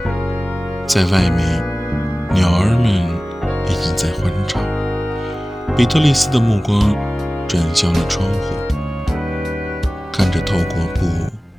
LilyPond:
<<
  \new Staff \with { instrumentName = "Saxophone section" } { \time 6/8 \key ees \dorian \tempo 4. = 53 << { bes'4 aes'8 ces''4 r8 | f'4 aes'8 bes'4 c''8 | bes'4 aes'8 ges'4 r8 | f'4 aes'8 bes'4 des''8 |
b'4 g'8 b'4 r8 | } \\ { <des' f'>4. <d' aes'>4. | <bes des'>4. <des' ges'>4. | <ees' ges'>4. <bes c'>4. | <aes bes>4. <ees' f'>4. |
<fis' g'>4. <fis' g'>4. | } >> }
  \new Staff \with { instrumentName = "Grand piano" } { \time 6/8 \key ees \dorian <ges des' f' aes' bes'>4 r8 <bes ces' d' f' aes'>4 r8 | <ges des' ees' f' bes'>4 r8 <des' ees' ges' c'' des'' f''>4 r8 | <c' ees' ges' aes' bes'>4 r8 <c' ees' ges' aes' c''>4 r8 | <des' ees' f' aes' bes'>4 r8 <des' ees' f' aes' c''>4 r8 |
<g des' ees' a' b' fis''>4 r8 <g des' ees' b' fis''>4 r8 | }
  \new Staff \with { instrumentName = "Grand piano" } { \clef bass \time 6/8 \key ees \dorian r4. bes,4. | ees4. r4. | aes,4. r4. | des4. r4. |
ees4. r4. | }
  \new Staff \with { instrumentName = "Fingered electric bass" } { \clef bass \time 6/8 \key ees \dorian ges,,4. bes,,4 d,8 | ees,4. ges,,4 g,,8 | aes,,4. ges,,4 c,8 | des,4. f,,4 d,8 |
ees,4. fis,,4 g,,8 | }
  \new DrumStaff \with { instrumentName = "Drums" } \drummode { \time 6/8 r4. r4. | r4. r4. | r4. r4. | <hh bd>8 hh8 hh8 <hh sn>8 hh8 <hh bd>8 |
<hh bd>8 hh8 <hh bd>8 <hh sn>8 hh8 <hh bd>8 | }
>>